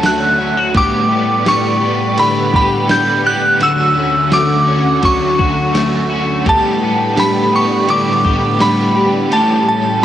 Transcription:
0.00 0.72 D2 medium
0.00 0.72 D3 medium
0.00 0.74 D3 medium
0.00 0.82 F#3 medium
0.00 0.39 F#3 medium
0.00 0.39 A3 medium
0.00 0.82 C#4 medium
0.00 0.38 F#4 medium
0.00 0.72 F#4 medium
0.00 0.72 C#5 medium
0.00 snare loud
0.00 ride medium
0.00 tambourine medium
0.05 0.38 C#4 medium
0.05 0.37 F#4 medium
0.05 0.78 F#6 medium
0.38 0.74 A3 soft
0.38 0.75 C#4 medium
0.38 0.57 E4 medium
0.38 0.74 F#4 medium
0.57 0.75 F#4 medium
0.74 1.10 A2 medium
0.74 3.58 A2 medium
0.74 1.10 D3 medium
0.74 3.57 G3 medium
0.74 1.11 G3 medium
0.74 1.09 B3 medium
0.74 1.07 G4 medium
0.74 3.58 B4 medium
0.74 3.57 D5 medium
0.74 1.50 D6 loud
0.74 kick loud
0.74 ride medium
1.09 1.44 G3 soft
1.09 1.46 B3 soft
1.09 1.45 G4 soft
1.44 1.81 D3 medium
1.44 1.82 G3 medium
1.44 1.81 B3 medium
1.44 1.79 G4 medium
1.44 snare loud
1.44 ride medium
1.44 tambourine medium
1.48 2.21 C#6 loud
1.81 2.16 G3 soft
1.81 2.16 B3 soft
1.81 2.17 G4 medium
2.16 2.52 A2 medium
2.16 2.53 D3 medium
2.16 2.53 G3 medium
2.16 2.53 B3 medium
2.16 2.52 G4 medium
2.16 2.55 B5 loud
2.16 ride medium
2.53 2.88 G3 soft
2.53 2.89 B3 medium
2.53 2.89 G4 medium
2.53 2.91 B5 medium
2.53 kick loud
2.88 3.24 D3 medium
2.88 3.25 G3 medium
2.88 3.25 B3 medium
2.88 3.22 G4 medium
2.88 3.27 G6 medium
2.88 snare loud
2.88 ride medium
2.88 tambourine medium
3.23 3.60 G3 medium
3.23 3.60 B3 medium
3.23 3.60 G4 medium
3.23 3.62 F#6 loud
3.59 6.44 D2 medium
3.59 3.96 D3 medium
3.59 6.44 D3 medium
3.59 3.96 F#3 medium
3.59 3.96 A3 medium
3.59 3.95 C#4 medium
3.59 6.44 C#4 medium
3.59 6.44 F#4 medium
3.59 3.93 F#4 medium
3.59 4.35 E6 loud
3.59 ride medium
3.94 4.31 A3 soft
3.94 4.32 C#4 soft
3.94 4.31 F#4 medium
4.31 4.67 F#3 medium
4.31 4.68 A3 medium
4.31 4.67 C#4 medium
4.31 4.65 F#4 medium
4.31 5.06 D6 loud
4.31 snare loud
4.31 ride medium
4.31 tambourine medium
4.66 5.02 A3 medium
4.66 5.02 C#4 medium
4.66 5.03 F#4 medium
5.02 5.38 D3 medium
5.02 5.39 F#3 medium
5.02 5.39 A3 medium
5.02 5.38 C#4 medium
5.02 5.36 F#4 medium
5.02 6.07 C#6 medium
5.02 kick medium
5.02 ride medium
5.38 5.74 A3 medium
5.38 5.75 C#4 medium
5.38 5.74 F#4 medium
5.38 kick medium
5.74 6.10 F#3 medium
5.74 6.11 A3 medium
5.74 6.10 C#4 medium
5.74 6.09 F#4 medium
5.74 snare medium
5.74 ride medium
5.74 tambourine medium
6.10 6.46 A3 medium
6.10 6.47 C#4 medium
6.10 6.46 F#4 medium
6.46 6.82 A2 medium
6.46 10.04 A2 medium
6.46 6.82 D3 medium
6.46 10.04 G3 medium
6.46 6.82 G3 medium
6.46 6.82 B3 medium
6.46 9.29 D4 medium
6.46 6.80 G4 medium
6.46 9.29 B4 medium
6.46 7.21 A5 loud
6.46 kick loud
6.46 ride medium
6.81 7.16 G3 soft
6.81 7.18 B3 soft
6.81 7.17 G4 medium
7.16 7.53 D3 medium
7.16 7.53 G3 medium
7.16 7.53 B3 medium
7.16 7.51 G4 medium
7.16 7.55 B5 medium
7.16 snare loud
7.16 ride medium
7.16 tambourine medium
7.53 7.87 G3 soft
7.53 7.88 B3 medium
7.53 7.88 G4 medium
7.53 7.91 C#6 medium
7.87 8.24 A2 medium
7.87 8.24 D3 medium
7.87 8.24 G3 medium
7.87 8.23 B3 loud
7.87 8.21 G4 medium
7.87 8.63 D6 loud
7.87 ride medium
8.23 8.59 G3 soft
8.23 8.60 B3 medium
8.23 8.59 G4 medium
8.23 kick medium
8.59 8.96 D3 medium
8.59 8.96 G3 medium
8.59 8.95 B3 medium
8.59 8.93 G4 medium
8.59 9.11 B5 loud
8.59 snare medium
8.59 ride medium
8.59 tambourine medium
8.95 9.30 G3 soft
8.95 9.31 B3 medium
8.95 9.31 G4 medium
9.30 9.67 A2 medium
9.30 9.67 E3 medium
9.30 9.67 G3 medium
9.30 9.66 C#4 loud
9.30 10.04 C#4 medium
9.30 9.65 G4 medium
9.30 10.04 A4 loud
9.30 9.67 A5 medium
9.30 ride medium
9.66 10.02 G3 soft
9.66 10.02 C#4 soft
9.66 10.03 G4 medium
9.66 10.04 A5 medium

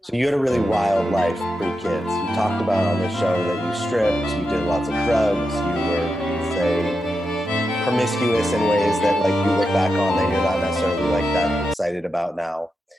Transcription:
0.49 0.89 F2 soft
0.49 0.71 A3 soft
0.49 0.72 F4 soft
0.49 0.57 C5 medium
0.71 0.94 A3 soft
0.71 0.95 F4 soft
0.71 0.80 E5 soft
0.94 1.33 F2 soft
0.94 1.15 A3 soft
0.94 1.17 F4 soft
0.94 1.03 F5 soft
1.16 1.36 A3 soft
1.16 1.39 F4 soft
1.16 1.25 A#5 medium
1.37 1.77 F2 soft
1.37 1.59 A3 soft
1.37 1.61 F4 soft
1.37 1.48 A5 medium
1.61 1.81 A3 soft
1.61 1.82 F4 soft
1.61 1.70 G5 medium
1.82 2.21 F2 soft
1.82 2.03 A3 soft
1.82 2.03 F4 soft
1.82 1.92 F5 medium
2.04 2.25 A3 soft
2.04 2.26 F4 soft
2.04 2.29 A5 medium
2.26 2.65 G2 soft
2.26 2.48 A#3 soft
2.26 2.48 E4 soft
2.26 2.49 G5 medium
2.49 2.70 A#3 soft
2.49 2.70 E4 soft
2.49 2.57 F5 medium
2.71 3.10 G2 soft
2.71 2.93 A#3 soft
2.71 2.92 E4 soft
2.71 3.02 E5 medium
2.93 3.14 A#3 soft
2.93 3.15 E4 soft
3.03 3.07 G5 soft
3.13 3.53 A2 soft
3.13 3.36 C4 soft
3.13 3.36 F4 soft
3.13 3.36 F5 medium
3.35 3.58 C4 soft
3.35 3.58 F4 soft
3.35 3.58 E5 medium
3.57 3.96 A2 soft
3.57 3.80 C4 soft
3.57 3.80 F4 soft
3.57 3.78 F5 medium
3.79 4.02 C4 soft
3.79 4.02 F4 soft
3.79 3.87 F5 medium
4.01 4.40 D2 soft
4.01 4.23 D4 soft
4.01 4.24 F4 soft
4.01 4.23 D5 medium
4.23 4.44 D4 soft
4.23 4.46 F4 soft
4.23 4.32 E5 medium
4.44 4.84 D2 soft
4.44 4.66 D4 soft
4.44 4.67 F4 soft
4.44 4.67 F5 medium
4.67 4.88 D4 soft
4.67 4.89 F4 soft
4.67 4.76 A5 medium
4.88 5.26 D2 soft
4.88 5.09 D4 soft
4.88 5.11 F4 soft
4.88 5.12 G5 medium
5.10 5.31 D4 soft
5.10 5.31 F4 soft
5.10 5.32 F5 medium
5.32 5.70 D2 soft
5.32 5.53 D4 soft
5.32 5.53 F4 soft
5.32 5.56 D5 medium
5.53 5.75 D4 soft
5.53 5.75 F4 soft
5.53 5.77 F5 medium
5.75 6.14 E2 medium
5.75 5.96 C#4 soft
5.75 5.95 G4 soft
5.75 5.99 E5 medium
5.96 6.17 C#4 soft
5.96 6.18 G4 soft
5.96 6.18 D5 medium
6.17 6.57 E2 soft
6.17 6.39 C#4 soft
6.17 6.39 G4 soft
6.17 6.52 C#5 medium
6.39 6.62 C#4 soft
6.39 6.61 G4 soft
6.51 6.64 E5 medium
6.61 7.00 F2 soft
6.61 6.82 D4 soft
6.61 6.82 A4 soft
6.61 6.82 D5 medium
6.83 7.04 D4 soft
6.83 7.03 A4 soft
6.83 6.91 C5 medium
7.03 7.43 F2 soft
7.03 7.24 D4 soft
7.03 7.26 A4 soft
7.03 7.26 D5 medium
7.25 7.47 D4 soft
7.25 7.47 A4 soft
7.25 7.48 D5 medium
7.48 7.87 A2 medium
7.48 7.68 C4 soft
7.48 7.69 A4 soft
7.48 7.69 E5 medium
7.69 7.91 C4 soft
7.69 7.91 A4 soft
7.69 7.93 G5 medium
7.91 8.30 A2 medium
7.91 8.12 C4 soft
7.91 8.13 A4 soft
7.91 8.12 A5 medium
8.13 8.34 C4 soft
8.13 8.34 A4 soft
8.13 8.36 D6 medium
8.35 8.73 F2 medium
8.35 8.57 D4 soft
8.35 8.56 A4 soft
8.35 8.55 C6 medium
8.56 8.78 D4 soft
8.56 8.78 A4 soft
8.56 8.79 A#5 medium
8.77 9.17 F2 soft
8.77 9.00 D4 soft
8.77 8.99 A4 medium
8.77 8.98 A5 medium
8.98 9.22 D4 soft
8.98 9.22 A4 soft
8.98 9.21 A5 medium
9.21 9.61 G2 medium
9.21 9.44 D4 medium
9.21 9.44 A#4 soft
9.21 9.45 D5 medium
9.44 9.65 D4 soft
9.44 9.67 A#4 soft
9.44 9.67 F5 medium
9.65 10.05 G2 medium
9.65 9.88 D4 soft
9.65 9.89 A#4 soft
9.65 9.88 G5 medium
9.88 10.10 D4 soft
9.88 10.10 A#4 soft
9.88 10.10 A#5 medium
10.09 10.49 E2 medium
10.09 10.32 C4 medium
10.09 10.32 C5 soft
10.09 10.31 A5 medium
10.32 10.54 C4 soft
10.32 10.52 C5 soft
10.32 10.53 G5 medium
10.53 10.93 E2 soft
10.53 10.76 C4 soft
10.53 10.75 C5 soft
10.53 10.77 G5 medium
10.76 10.97 C4 soft
10.76 10.98 C5 soft
10.76 10.99 E5 medium
10.97 11.37 D2 medium
10.97 11.20 D4 soft
10.97 11.21 A#4 soft
10.97 11.19 D5 medium
11.20 11.42 D4 soft
11.20 11.43 A#4 soft
11.20 11.44 E5 medium
11.42 11.74 D2 medium
11.42 11.64 D4 soft
11.42 11.65 A#4 soft
11.42 11.63 F5 medium
11.64 11.74 D4 soft
11.64 11.74 A#4 soft
11.64 11.72 A#5 medium

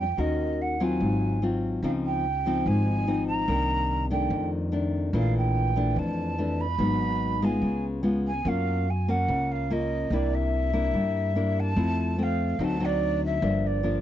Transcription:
0.00 0.14 F2 medium
0.00 0.16 F3 medium
0.00 0.21 G5 medium
0.17 0.96 D#2 medium
0.17 0.98 D#3 medium
0.17 0.76 C#4 medium
0.17 0.76 F#4 medium
0.17 0.77 A#4 medium
0.17 0.63 D#5 medium
0.62 0.85 F#5 medium
0.80 1.38 F#3 medium
0.80 1.39 C4 medium
0.80 1.39 F4 medium
0.80 1.43 G#5 medium
1.00 1.79 G#1 medium
1.00 1.81 G#2 medium
1.42 1.80 F#3 soft
1.42 1.80 C4 soft
1.42 1.80 F4 medium
1.82 2.61 C#2 medium
1.82 2.64 C#3 medium
1.82 2.24 F3 medium
1.82 2.24 C4 medium
1.82 2.25 D#4 medium
1.82 1.91 F5 medium
2.06 2.69 G5 medium
2.46 3.04 F3 medium
2.46 3.05 C4 medium
2.46 3.05 D#4 medium
2.66 3.44 G#1 medium
2.66 3.47 G#2 medium
2.66 3.27 G#5 medium
3.07 3.45 F3 soft
3.07 3.45 C4 medium
3.07 3.46 D#4 medium
3.27 4.06 A#5 loud
3.48 4.27 C2 medium
3.48 4.29 C3 medium
3.48 4.07 D#3 medium
3.48 4.07 A#3 medium
3.48 4.07 D4 medium
4.10 4.69 D#3 medium
4.10 4.69 A3 medium
4.10 4.70 D4 medium
4.10 4.50 G5 medium
4.30 5.09 F2 medium
4.30 5.11 F2 medium
4.72 5.10 D#3 medium
4.72 5.10 A3 soft
4.72 5.11 D4 medium
5.13 5.92 A#1 medium
5.13 5.94 A#2 medium
5.13 5.73 E3 medium
5.13 5.73 A3 medium
5.13 5.73 D4 medium
5.13 5.34 F5 medium
5.38 6.00 G5 medium
5.76 6.35 E3 medium
5.76 6.35 A3 medium
5.76 6.35 D4 medium
5.96 6.75 F2 medium
5.96 6.77 F2 medium
5.96 6.62 A5 medium
6.38 6.65 E3 medium
6.38 6.65 A3 medium
6.38 6.65 D4 soft
6.61 7.46 B5 loud
6.79 7.58 G#1 medium
6.79 7.60 G#2 medium
6.79 7.38 F#3 medium
6.79 7.38 B3 medium
6.79 7.38 D#4 medium
7.42 8.01 G#3 medium
7.42 8.01 B3 medium
7.42 8.01 F4 medium
7.42 7.84 G#5 medium
7.62 8.41 C#2 medium
7.62 8.43 C#3 medium
8.03 8.30 G#3 medium
8.03 8.30 B3 medium
8.03 8.30 F4 soft
8.27 8.50 G#5 medium
8.45 9.24 F#2 medium
8.45 9.26 F#3 medium
8.45 8.86 A#3 medium
8.45 8.87 C#4 medium
8.45 8.87 F4 medium
8.45 8.92 F5 medium
8.90 9.12 G#5 medium
9.08 9.67 A#3 medium
9.08 9.67 C#4 medium
9.08 9.53 F#5 medium
9.28 10.07 C#2 medium
9.28 10.09 C#3 medium
9.52 9.74 F5 medium
9.70 10.08 A#3 medium
9.70 10.08 C#4 medium
9.70 10.08 F4 medium
9.70 10.15 D#5 medium
10.10 10.89 C2 medium
10.10 10.92 C3 medium
10.10 10.70 A#3 medium
10.10 10.70 D4 medium
10.10 10.71 E4 medium
10.10 10.36 D5 medium
10.35 11.61 E5 loud
10.73 11.32 A#3 medium
10.73 11.32 D4 medium
10.73 11.32 E4 medium
10.93 11.72 G2 medium
10.93 11.75 G3 medium
11.35 11.73 A#3 medium
11.35 11.74 D4 medium
11.35 11.74 E4 medium
11.60 12.24 A5 loud
11.76 12.55 F2 medium
11.76 12.57 F3 medium
11.76 12.14 A3 medium
11.76 12.15 C4 medium
11.76 12.15 E4 medium
12.18 12.56 A3 medium
12.18 12.56 C4 medium
12.23 12.65 F5 medium
12.59 13.38 D2 medium
12.59 13.40 D3 medium
12.59 12.77 F#3 medium
12.59 12.77 C4 medium
12.59 12.77 D#4 medium
12.64 12.87 A5 medium
12.80 13.39 F#3 medium
12.80 13.39 C4 medium
12.80 13.39 D#4 medium
12.85 13.24 D5 medium
13.25 13.68 E5 loud
13.42 14.02 G1 medium
13.42 14.02 G2 medium
13.42 13.80 F3 medium
13.42 13.80 A#3 medium
13.42 13.80 D4 medium
13.67 14.02 D5 medium
13.83 14.02 F3 medium
13.83 14.02 A#3 soft
13.83 14.02 D4 medium

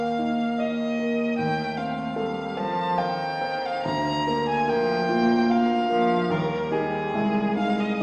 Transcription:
0.00 1.35 D#2 soft
0.00 1.36 A#3 soft
0.00 1.42 A#3 soft
0.00 0.43 A#4 soft
0.00 0.61 F5 medium
0.18 0.83 D#4 soft
0.58 1.23 D#5 soft
0.58 1.37 D#5 medium
0.99 1.39 A#4 soft
1.38 3.82 D#2 soft
1.38 2.20 A3 soft
1.38 1.78 G5 medium
1.77 2.41 C4 soft
1.77 2.58 F5 medium
2.16 2.60 G3 soft
2.16 2.81 A4 soft
2.57 3.00 F3 soft
2.57 3.24 C5 soft
2.57 2.99 A5 medium
2.98 3.89 D#3 soft
2.98 3.69 F5 soft
2.98 3.67 G5 medium
3.41 3.86 C5 soft
3.65 3.85 F5 medium
3.85 6.26 D2 soft
3.85 4.72 D3 soft
3.85 4.47 A#5 medium
4.27 4.93 A#3 soft
4.49 4.70 G#5 medium
4.68 5.09 F3 medium
4.68 5.34 A#4 soft
4.68 5.52 G5 medium
5.09 5.50 A#3 medium
5.09 5.74 F4 soft
5.50 5.90 A#3 medium
5.50 6.14 F5 soft
5.50 6.32 F5 medium
5.90 6.34 F3 medium
5.90 6.31 A#4 soft
6.30 7.11 D#2 medium
6.30 7.14 G3 soft
6.30 6.72 A#4 medium
6.71 7.10 D#4 soft
6.71 7.10 G4 soft
6.71 7.56 G#4 medium
7.13 7.98 C2 soft
7.13 7.99 G#3 soft
7.57 7.96 D#4 soft
7.57 7.97 G#4 soft
7.57 7.81 F5 medium
7.80 8.02 D#5 medium

